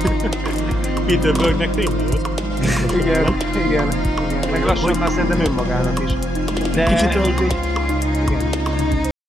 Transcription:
0.00 2.87 G#1 medium
0.00 2.88 F3 medium
0.00 0.32 D#4 loud
0.00 3.68 D#4 medium
0.00 0.43 G4 medium
0.00 3.65 C5 medium
0.00 0.11 D#5 medium
0.00 8.63 F5 medium
0.00 closed hi-hat medium
0.07 kick loud
0.07 closed hi-hat medium
0.07 percussion blips medium
0.20 0.26 D#4 loud
0.20 closed hi-hat soft
0.33 0.44 C4 loud
0.33 snare loud
0.33 closed hi-hat medium
0.46 0.52 D#4 medium
0.46 closed hi-hat soft
0.46 percussion blips medium
0.48 closed hi-hat soft
0.51 closed hi-hat soft
0.53 closed hi-hat soft
0.56 0.82 A#3 loud
0.56 closed hi-hat soft
0.58 0.68 A#3 medium
0.58 closed hi-hat medium
0.71 0.81 F4 medium
0.71 kick loud
0.71 closed hi-hat soft
0.84 0.95 C4 loud
0.84 0.91 C4 medium
0.84 closed hi-hat medium
0.97 closed hi-hat soft
0.97 percussion blips soft
1.10 1.14 C3 loud
1.10 2.08 G3 medium
1.10 closed hi-hat medium
1.23 1.29 C4 medium
1.23 closed hi-hat soft
1.35 1.39 C5 medium
1.35 snare medium
1.35 closed hi-hat medium
1.35 percussion blips soft
1.39 snare medium
1.39 percussion blips soft
1.42 snare loud
1.42 percussion blips medium
1.45 kick loud
1.45 closed hi-hat soft
1.45 percussion blips medium
1.74 1.80 D#4 loud
1.74 closed hi-hat soft
1.82 closed hi-hat soft
1.87 closed hi-hat medium
1.87 percussion blips soft
1.99 2.06 D#4 medium
1.99 closed hi-hat soft
2.08 closed hi-hat soft
2.12 kick loud
2.12 closed hi-hat medium
2.25 2.31 C5 medium
2.25 closed hi-hat soft
2.25 percussion blips medium
2.38 2.65 G#3 loud
2.38 2.44 F4 medium
2.38 snare loud
2.38 closed hi-hat medium
2.57 closed hi-hat soft
2.64 2.89 A#3 loud
2.64 2.70 F4 medium
2.64 closed hi-hat medium
2.76 2.83 G3 medium
2.76 closed hi-hat soft
2.76 percussion blips medium
2.89 6.97 F1 medium
2.89 6.99 F3 medium
2.89 3.42 C4 loud
2.89 2.93 C5 medium
2.89 closed hi-hat medium
2.89 percussion blips medium
3.02 closed hi-hat soft
3.15 closed hi-hat medium
3.28 3.34 D#4 loud
3.28 kick loud
3.28 closed hi-hat soft
3.28 percussion blips medium
3.41 6.99 C4 medium
3.41 3.91 F4 loud
3.41 snare loud
3.41 closed hi-hat medium
3.53 3.60 D#4 medium
3.53 9.11 G#5 medium
3.53 closed hi-hat soft
3.66 3.76 A#3 medium
3.79 3.89 F4 medium
3.79 percussion blips medium
3.92 3.98 C4 medium
3.92 4.40 D#4 loud
3.92 closed hi-hat medium
4.05 kick loud
4.05 closed hi-hat soft
4.18 4.21 C3 loud
4.18 percussion blips medium
4.30 4.37 C4 medium
4.30 closed hi-hat soft
4.43 4.70 C4 loud
4.43 4.47 C5 medium
4.43 snare loud
4.43 closed hi-hat medium
4.56 closed hi-hat soft
4.69 4.96 A#3 loud
4.69 kick loud
4.69 closed hi-hat medium
4.69 percussion blips soft
4.82 4.88 D#4 loud
4.88 closed hi-hat soft
4.94 5.21 C4 loud
4.94 closed hi-hat medium
5.07 5.14 D#4 medium
5.07 closed hi-hat soft
5.07 percussion blips medium
5.20 6.22 G3 medium
5.20 5.30 A#3 medium
5.33 5.43 F4 medium
5.33 closed hi-hat soft
5.46 kick loud
5.46 snare loud
5.46 closed hi-hat medium
5.59 closed hi-hat soft
5.59 percussion blips medium
5.71 5.75 C3 loud
5.84 5.91 C4 medium
5.84 closed hi-hat soft
5.97 6.01 C5 medium
5.97 closed hi-hat medium
5.97 percussion blips medium
6.10 kick loud
6.10 closed hi-hat soft
6.23 closed hi-hat medium
6.35 6.42 D#4 loud
6.35 closed hi-hat soft
6.48 6.72 G#3 loud
6.48 snare loud
6.48 closed hi-hat medium
6.48 percussion blips medium
6.57 snare medium
6.61 6.67 D#4 medium
6.61 closed hi-hat soft
6.65 snare medium
6.74 6.83 A#3 medium
6.74 7.01 A#3 loud
6.74 closed hi-hat medium
6.87 6.96 F4 medium
6.87 kick loud
6.87 closed hi-hat soft
6.87 percussion blips medium
6.99 9.11 C#2 medium
6.99 9.11 C#3 medium
6.99 7.06 C4 medium
6.99 7.52 C4 loud
6.99 closed hi-hat medium
7.06 9.11 D#4 medium
7.12 closed hi-hat soft
7.23 7.29 C3 loud
7.23 9.11 D#5 medium
7.23 closed hi-hat medium
7.38 7.44 C#4 medium
7.38 closed hi-hat soft
7.38 percussion blips medium
7.51 8.04 F4 loud
7.51 7.55 C5 medium
7.51 kick loud
7.51 snare loud
7.51 closed hi-hat medium
7.63 closed hi-hat soft
7.76 percussion blips medium
7.89 7.96 D#4 loud
7.89 closed hi-hat soft
8.02 9.11 D#4 loud
8.02 closed hi-hat medium
8.15 8.21 D#4 medium
8.15 closed hi-hat soft
8.28 8.37 A#3 medium
8.28 kick loud
8.28 closed hi-hat medium
8.28 percussion blips medium
8.40 8.50 F4 medium
8.40 closed hi-hat soft
8.53 8.60 C4 medium
8.53 snare loud
8.53 closed hi-hat medium
8.66 closed hi-hat soft
8.66 percussion blips medium
8.79 8.83 C3 loud
8.79 closed hi-hat medium
8.92 8.98 C#4 medium
8.92 kick loud
8.92 closed hi-hat soft
9.05 9.08 C5 medium
9.05 closed hi-hat medium

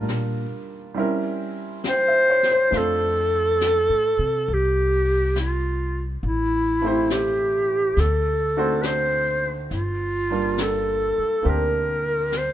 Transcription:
0.00 0.93 G3 soft
0.00 0.96 A#3 soft
0.00 0.97 D4 soft
0.00 0.99 F4 soft
0.00 0.98 A#4 soft
0.09 0.45 A#2 medium
0.09 snare soft
0.94 2.73 G3 soft
0.94 2.70 C4 soft
0.94 2.74 C#4 soft
0.94 2.74 E4 soft
0.94 brush sweep soft
0.99 2.75 A#4 medium
1.84 2.29 G5 soft
1.84 snare soft
1.89 2.79 C5 loud
2.08 2.46 E5 soft
2.30 2.57 C#5 soft
2.43 snare soft
2.52 2.74 C5 soft
2.71 3.86 F2 medium
2.71 6.22 A3 soft
2.71 6.22 C4 soft
2.71 6.23 D4 soft
2.71 6.24 F4 soft
2.71 brush sweep soft
2.71 snare soft
2.75 4.55 A4 loud
2.75 6.24 C5 soft
3.61 snare soft
3.61 hi-hat pedal medium
3.90 4.17 A2 medium
4.19 4.47 C3 medium
4.48 6.19 C2 medium
4.48 brush sweep soft
4.53 5.38 G4 medium
5.36 6.07 F4 medium
5.36 snare soft
5.36 hi-hat pedal soft
6.23 7.93 A1 medium
6.23 7.13 E4 medium
6.23 brush sweep soft
6.82 7.97 A3 soft
6.82 7.98 C4 soft
6.82 7.99 E4 soft
6.86 7.99 G4 soft
6.86 8.00 C5 soft
7.10 8.02 G4 medium
7.10 snare soft
7.10 hi-hat pedal soft
7.97 9.67 D2 medium
7.97 8.83 A4 medium
7.97 brush sweep soft
7.97 snare soft
8.57 9.72 A3 soft
8.57 9.72 C4 soft
8.57 9.72 D4 soft
8.57 9.72 F#4 soft
8.57 9.72 C5 medium
8.82 8.87 B4 medium
8.82 9.58 C5 medium
8.82 snare soft
8.82 hi-hat pedal medium
9.71 11.14 G1 medium
9.71 10.64 F4 medium
9.71 brush sweep soft
9.71 snare soft
10.31 12.54 G3 soft
10.31 11.41 A#3 soft
10.31 11.43 D4 soft
10.31 12.54 F4 soft
10.58 snare soft
10.58 hi-hat pedal medium
10.62 11.51 A4 medium
11.18 muted upright bass stroke soft
11.43 12.54 D2 medium
11.43 12.54 A#3 soft
11.43 12.54 C4 soft
11.43 12.54 D4 soft
11.43 12.54 G4 soft
11.43 brush sweep soft
11.50 12.39 A#4 medium
12.32 snare soft
12.32 hi-hat pedal soft
12.37 12.54 C5 medium

